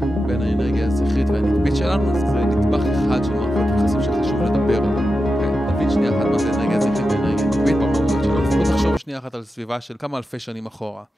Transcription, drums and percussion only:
0, 0, Header, 1, 2, 480
1, 0, Start_track
1, 0, Tempo, 566038
1, 1577, Time_signature, 4, 2, 24, 8
1, 7607, End_track
2, 0, Start_track
2, 0, Title_t, "Drums"
2, 5416, Note_on_c, 9, 82, 66
2, 5500, Note_off_c, 9, 82, 0
2, 5537, Note_on_c, 9, 82, 36
2, 5621, Note_off_c, 9, 82, 0
2, 5657, Note_on_c, 9, 77, 44
2, 5741, Note_off_c, 9, 77, 0
2, 5776, Note_on_c, 9, 82, 49
2, 5861, Note_off_c, 9, 82, 0
2, 5896, Note_on_c, 9, 82, 63
2, 5981, Note_off_c, 9, 82, 0
2, 6017, Note_on_c, 9, 77, 46
2, 6017, Note_on_c, 9, 82, 38
2, 6102, Note_off_c, 9, 77, 0
2, 6102, Note_off_c, 9, 82, 0
2, 6258, Note_on_c, 9, 82, 50
2, 6343, Note_off_c, 9, 82, 0
2, 6379, Note_on_c, 9, 77, 42
2, 6379, Note_on_c, 9, 82, 68
2, 6463, Note_off_c, 9, 77, 0
2, 6463, Note_off_c, 9, 82, 0
2, 6498, Note_on_c, 9, 82, 34
2, 6583, Note_off_c, 9, 82, 0
2, 6736, Note_on_c, 9, 77, 43
2, 6736, Note_on_c, 9, 82, 50
2, 6821, Note_off_c, 9, 77, 0
2, 6821, Note_off_c, 9, 82, 0
2, 6857, Note_on_c, 9, 82, 65
2, 6942, Note_off_c, 9, 82, 0
2, 7096, Note_on_c, 9, 77, 43
2, 7181, Note_off_c, 9, 77, 0
2, 7217, Note_on_c, 9, 82, 51
2, 7302, Note_off_c, 9, 82, 0
2, 7335, Note_on_c, 9, 82, 68
2, 7420, Note_off_c, 9, 82, 0
2, 7456, Note_on_c, 9, 77, 41
2, 7456, Note_on_c, 9, 82, 35
2, 7540, Note_off_c, 9, 77, 0
2, 7540, Note_off_c, 9, 82, 0
2, 7607, End_track
0, 0, End_of_file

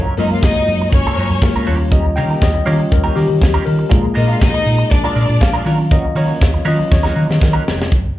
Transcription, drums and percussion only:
0, 0, Header, 1, 2, 480
1, 0, Start_track
1, 0, Tempo, 498753
1, 1851, Time_signature, 4, 2, 24, 8
1, 7874, End_track
2, 0, Start_track
2, 0, Title_t, "Drums"
2, 166, Note_on_c, 9, 46, 70
2, 262, Note_off_c, 9, 46, 0
2, 406, Note_on_c, 9, 42, 59
2, 411, Note_on_c, 9, 36, 118
2, 420, Note_on_c, 9, 38, 112
2, 503, Note_off_c, 9, 42, 0
2, 507, Note_off_c, 9, 36, 0
2, 516, Note_off_c, 9, 38, 0
2, 655, Note_on_c, 9, 46, 78
2, 751, Note_off_c, 9, 46, 0
2, 890, Note_on_c, 9, 36, 109
2, 892, Note_on_c, 9, 42, 65
2, 986, Note_off_c, 9, 36, 0
2, 989, Note_off_c, 9, 42, 0
2, 1128, Note_on_c, 9, 46, 60
2, 1224, Note_off_c, 9, 46, 0
2, 1366, Note_on_c, 9, 36, 107
2, 1367, Note_on_c, 9, 42, 52
2, 1380, Note_on_c, 9, 38, 110
2, 1462, Note_off_c, 9, 36, 0
2, 1463, Note_off_c, 9, 42, 0
2, 1476, Note_off_c, 9, 38, 0
2, 1603, Note_on_c, 9, 46, 71
2, 1700, Note_off_c, 9, 46, 0
2, 1844, Note_on_c, 9, 42, 67
2, 1845, Note_on_c, 9, 36, 119
2, 1940, Note_off_c, 9, 42, 0
2, 1941, Note_off_c, 9, 36, 0
2, 2085, Note_on_c, 9, 46, 69
2, 2181, Note_off_c, 9, 46, 0
2, 2324, Note_on_c, 9, 42, 69
2, 2327, Note_on_c, 9, 36, 102
2, 2337, Note_on_c, 9, 38, 108
2, 2420, Note_off_c, 9, 42, 0
2, 2423, Note_off_c, 9, 36, 0
2, 2433, Note_off_c, 9, 38, 0
2, 2574, Note_on_c, 9, 46, 71
2, 2670, Note_off_c, 9, 46, 0
2, 2810, Note_on_c, 9, 36, 106
2, 2817, Note_on_c, 9, 42, 72
2, 2906, Note_off_c, 9, 36, 0
2, 2913, Note_off_c, 9, 42, 0
2, 3053, Note_on_c, 9, 46, 67
2, 3150, Note_off_c, 9, 46, 0
2, 3287, Note_on_c, 9, 36, 96
2, 3291, Note_on_c, 9, 42, 54
2, 3304, Note_on_c, 9, 38, 101
2, 3383, Note_off_c, 9, 36, 0
2, 3387, Note_off_c, 9, 42, 0
2, 3400, Note_off_c, 9, 38, 0
2, 3526, Note_on_c, 9, 46, 66
2, 3622, Note_off_c, 9, 46, 0
2, 3766, Note_on_c, 9, 42, 63
2, 3767, Note_on_c, 9, 36, 125
2, 3863, Note_off_c, 9, 36, 0
2, 3863, Note_off_c, 9, 42, 0
2, 4009, Note_on_c, 9, 46, 76
2, 4105, Note_off_c, 9, 46, 0
2, 4246, Note_on_c, 9, 42, 62
2, 4249, Note_on_c, 9, 36, 111
2, 4260, Note_on_c, 9, 38, 117
2, 4342, Note_off_c, 9, 42, 0
2, 4345, Note_off_c, 9, 36, 0
2, 4356, Note_off_c, 9, 38, 0
2, 4496, Note_on_c, 9, 46, 73
2, 4592, Note_off_c, 9, 46, 0
2, 4730, Note_on_c, 9, 36, 96
2, 4734, Note_on_c, 9, 42, 78
2, 4826, Note_off_c, 9, 36, 0
2, 4831, Note_off_c, 9, 42, 0
2, 4973, Note_on_c, 9, 46, 68
2, 5070, Note_off_c, 9, 46, 0
2, 5208, Note_on_c, 9, 36, 96
2, 5211, Note_on_c, 9, 42, 51
2, 5224, Note_on_c, 9, 38, 114
2, 5304, Note_off_c, 9, 36, 0
2, 5307, Note_off_c, 9, 42, 0
2, 5320, Note_off_c, 9, 38, 0
2, 5451, Note_on_c, 9, 46, 70
2, 5548, Note_off_c, 9, 46, 0
2, 5690, Note_on_c, 9, 36, 127
2, 5691, Note_on_c, 9, 42, 65
2, 5786, Note_off_c, 9, 36, 0
2, 5787, Note_off_c, 9, 42, 0
2, 5924, Note_on_c, 9, 46, 74
2, 6020, Note_off_c, 9, 46, 0
2, 6170, Note_on_c, 9, 42, 69
2, 6174, Note_on_c, 9, 36, 117
2, 6184, Note_on_c, 9, 38, 105
2, 6266, Note_off_c, 9, 42, 0
2, 6270, Note_off_c, 9, 36, 0
2, 6280, Note_off_c, 9, 38, 0
2, 6416, Note_on_c, 9, 46, 73
2, 6512, Note_off_c, 9, 46, 0
2, 6656, Note_on_c, 9, 36, 112
2, 6663, Note_on_c, 9, 38, 57
2, 6752, Note_off_c, 9, 36, 0
2, 6760, Note_off_c, 9, 38, 0
2, 6788, Note_on_c, 9, 38, 51
2, 6885, Note_off_c, 9, 38, 0
2, 7031, Note_on_c, 9, 38, 69
2, 7127, Note_off_c, 9, 38, 0
2, 7136, Note_on_c, 9, 36, 102
2, 7150, Note_on_c, 9, 38, 77
2, 7232, Note_off_c, 9, 36, 0
2, 7246, Note_off_c, 9, 38, 0
2, 7392, Note_on_c, 9, 38, 99
2, 7488, Note_off_c, 9, 38, 0
2, 7522, Note_on_c, 9, 38, 95
2, 7618, Note_off_c, 9, 38, 0
2, 7621, Note_on_c, 9, 36, 112
2, 7624, Note_on_c, 9, 42, 56
2, 7718, Note_off_c, 9, 36, 0
2, 7720, Note_off_c, 9, 42, 0
2, 7874, End_track
0, 0, End_of_file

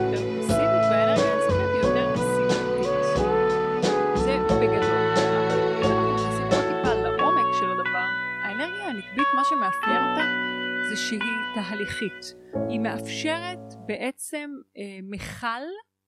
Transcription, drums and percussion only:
0, 0, Header, 1, 2, 480
1, 0, Start_track
1, 0, Tempo, 669643
1, 1307, Time_signature, 4, 2, 24, 8
1, 10007, End_track
2, 0, Start_track
2, 0, Title_t, "Drums"
2, 113, Note_on_c, 9, 42, 51
2, 185, Note_off_c, 9, 42, 0
2, 350, Note_on_c, 9, 42, 63
2, 354, Note_on_c, 9, 36, 66
2, 422, Note_off_c, 9, 42, 0
2, 425, Note_off_c, 9, 36, 0
2, 591, Note_on_c, 9, 42, 47
2, 662, Note_off_c, 9, 42, 0
2, 829, Note_on_c, 9, 42, 63
2, 833, Note_on_c, 9, 38, 87
2, 900, Note_off_c, 9, 42, 0
2, 905, Note_off_c, 9, 38, 0
2, 1070, Note_on_c, 9, 36, 59
2, 1070, Note_on_c, 9, 42, 44
2, 1142, Note_off_c, 9, 36, 0
2, 1142, Note_off_c, 9, 42, 0
2, 1308, Note_on_c, 9, 42, 57
2, 1309, Note_on_c, 9, 36, 77
2, 1380, Note_off_c, 9, 42, 0
2, 1381, Note_off_c, 9, 36, 0
2, 1549, Note_on_c, 9, 42, 44
2, 1620, Note_off_c, 9, 42, 0
2, 1785, Note_on_c, 9, 42, 64
2, 1790, Note_on_c, 9, 38, 89
2, 1857, Note_off_c, 9, 42, 0
2, 1861, Note_off_c, 9, 38, 0
2, 2026, Note_on_c, 9, 42, 50
2, 2098, Note_off_c, 9, 42, 0
2, 2261, Note_on_c, 9, 42, 60
2, 2263, Note_on_c, 9, 36, 66
2, 2333, Note_off_c, 9, 42, 0
2, 2335, Note_off_c, 9, 36, 0
2, 2505, Note_on_c, 9, 42, 50
2, 2577, Note_off_c, 9, 42, 0
2, 2740, Note_on_c, 9, 42, 65
2, 2745, Note_on_c, 9, 38, 86
2, 2812, Note_off_c, 9, 42, 0
2, 2816, Note_off_c, 9, 38, 0
2, 2980, Note_on_c, 9, 36, 59
2, 2983, Note_on_c, 9, 42, 48
2, 3052, Note_off_c, 9, 36, 0
2, 3055, Note_off_c, 9, 42, 0
2, 3217, Note_on_c, 9, 42, 63
2, 3219, Note_on_c, 9, 36, 84
2, 3289, Note_off_c, 9, 42, 0
2, 3290, Note_off_c, 9, 36, 0
2, 3457, Note_on_c, 9, 42, 51
2, 3529, Note_off_c, 9, 42, 0
2, 3694, Note_on_c, 9, 42, 66
2, 3698, Note_on_c, 9, 38, 90
2, 3766, Note_off_c, 9, 42, 0
2, 3770, Note_off_c, 9, 38, 0
2, 3939, Note_on_c, 9, 42, 50
2, 4010, Note_off_c, 9, 42, 0
2, 4180, Note_on_c, 9, 36, 61
2, 4180, Note_on_c, 9, 42, 66
2, 4251, Note_off_c, 9, 36, 0
2, 4252, Note_off_c, 9, 42, 0
2, 4425, Note_on_c, 9, 42, 51
2, 4496, Note_off_c, 9, 42, 0
2, 4665, Note_on_c, 9, 42, 63
2, 4669, Note_on_c, 9, 38, 84
2, 4737, Note_off_c, 9, 42, 0
2, 4741, Note_off_c, 9, 38, 0
2, 4908, Note_on_c, 9, 42, 45
2, 4980, Note_off_c, 9, 42, 0
2, 10007, End_track
0, 0, End_of_file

